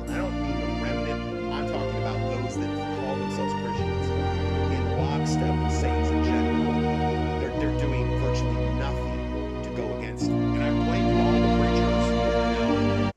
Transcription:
0.07 A#1 A#2 D4 D5 F5, triangle
0.49 D#4 F4
0.92 F4 A#4
1.32 A1 A2 F4 C5 F5
1.74 D4 G4
2.15 C4 F4
2.55 G1 G2 D4 A#4 G5
2.96 G4 A5
3.37 A#4 A#5
3.77 F1 F2 D4 G4 G5
4.18 A#4
4.57 G4
4.97 D#2 D#4 F#5
5.40 F#4
5.82 A#4
6.25 F#4 A#4 F#5
6.68 A#4
7.11 F#4
7.53 B1 B2 D#4 B4 D#5
7.99 F#4
8.44 B4
8.88 F#4
9.33 G#4
9.78 F#4
10.19 A#1 A#2 A#3 F4 D5
10.63 D4
11.04 F4
11.44 A#4
11.86 D5
12.27 A#4
12.68 G1 G2 G4
13.09 D4

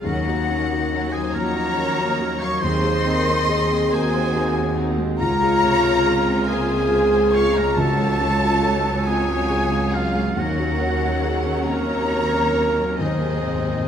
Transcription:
0.03 D#2 F#3 C#4 D#4 F#4 A#4 F#5
0.08 F#5
0.27 A#3 D#4 F#4
0.49 F#3 C#4
0.70 A#3 D#4 F#4
0.91 F#3 C#4
1.12 F#3 A#3 D#4 G#4 C5 G#5
1.33 D#2 F3 F#3 C#4 F#4 A#4 C#5 A#5
1.55 A#3 C#4 D#4
1.77 F#3 C#4 F#4
1.99 A#3 C#4 D#4
2.20 F#3 C#4 F#4
2.40 F#3 A#3 D#4 C#5 F5 C#6
2.61 D#2 C4 D#4 G#4 C5 D#5 C6
2.84 G#3 C4 G#4
3.06 C4 D#4 A#4
3.27 G#3 C4 D#4
3.49 C4 D#4 G#4
3.70 G#3 C4
3.91 D#2 A#3 C4 D#4 G#4 C5 G#5
3.95 F#4
4.12 G#3 C4
4.33 C4 D#4 G#4
4.54 G#3 C4
4.76 C4 D#4
4.97 G#3 C4
5.18 C#2 F4 A#4 C#5 A#5
5.22 F4
5.42 G#4
5.62 C3
5.84 F4
6.06 G#4
6.27 C4
6.48 A#3 G#4 C5 G#5
6.71 C4
6.90 G#4
7.13 C4
7.32 F4 C#5 F5 C#6
7.54 G#3 A#4 C#5 A#5
7.75 C#2 C#3 F#3 C#5 A5
7.80 F#4 A4
8.00 A4
8.20 C#4 F4
8.42 F#4
8.62 F#4 A4
8.84 C#4
9.05 C4 G#4 C#5 G#5
9.09 F4
9.27 C#4
9.50 G#4
9.70 C#4
9.91 F#3 F4 G#4 F5
10.15 G#3
10.35 D#2 F#3 C#4 D#4 A#4 F#5
10.39 F#4
10.59 F#4
10.78 C#4 F#4
11.02 A#4
11.22 F#4 G#4
11.46 C#4
11.64 C4 A#4 C#5 A#5
11.69 A#4
11.89 C#4
12.11 F#4
12.33 C#4
12.56 A#4
12.77 F#3
12.97 D#2 G#2 G#3 C4 D#4 G#4 C5 D#5
13.07 G#2
13.14 G#2
13.22 G#2 G#4
13.31 G#2
13.39 G#2
13.45 G#2 C4
13.54 G#2
13.61 G#2
13.67 G#2 G#4
13.77 G#2

